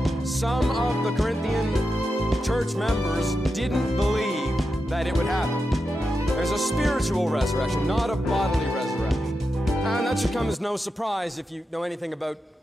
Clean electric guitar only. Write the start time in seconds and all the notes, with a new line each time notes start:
0.05 C4 E4 B4
0.20 muted clean electric guitar stroke
0.34 muted clean electric guitar stroke
0.48 C4 E4 B4
0.61 muted clean electric guitar stroke
0.76 D4 G#4 B4
0.90 D4 G#4 B4
1.05 muted clean electric guitar stroke
1.18 muted clean electric guitar stroke
1.33 D4 G#4 B4
1.45 D4 G#4 B4
1.61 muted clean electric guitar stroke
1.75 E4 G4 C5
2.03 E4 G4 C5
2.18 E4 G4 C5
2.31 E4 G4 C5
2.47 muted clean electric guitar stroke
2.59 muted clean electric guitar stroke
2.75 E4 G4 C5
2.89 muted clean electric guitar stroke
3.03 D4 F#4 B4
3.17 D4 F#4 B4
3.32 muted clean electric guitar stroke
3.61 muted clean electric guitar stroke
3.74 E4 G4 B4
3.88 muted clean electric guitar stroke
4.02 E4 G4 B4
4.30 E4 G4 B4
4.45 E4 G4 B4
4.58 E4 G4 B4
4.74 muted clean electric guitar stroke
4.87 muted clean electric guitar stroke
5.01 E4 G4 B4
5.15 muted clean electric guitar stroke
5.30 D4 G#4 B4
5.43 D4 G#4 B4
5.59 muted clean electric guitar stroke
5.72 muted clean electric guitar stroke
5.87 D4 G#4 B4
6.00 D4 G#4 B4
6.16 muted clean electric guitar stroke
6.29 E4 G4 C5
6.57 E4 G4 C5
6.72 E4 G4 C5
6.85 E4 G4 C5
7.00 muted clean electric guitar stroke
7.14 muted clean electric guitar stroke
7.28 E4 G4 C5
7.56 D4 F#4 B4
7.70 D4 F#4 B4
7.85 muted clean electric guitar stroke
8.14 muted clean electric guitar stroke
8.27 E4 G4 B4
8.42 muted clean electric guitar stroke
8.55 E4 G4 B4
8.83 E4 G4 B4
8.99 E4 G4 B4
9.12 E4 G4 B4
9.27 muted clean electric guitar stroke
9.41 muted clean electric guitar stroke
9.55 E4 G4 B4
9.68 muted clean electric guitar stroke
9.83 D4 E4 B4
9.97 D4 E4 B4
10.11 muted clean electric guitar stroke
10.25 muted clean electric guitar stroke
10.39 D4 E4 B4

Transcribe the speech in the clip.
Some of the Corinthian church members didn't believe that it would happen. There's a spiritual resurrection, not a bodily resurrection. And that should come as no surprise if you know anything about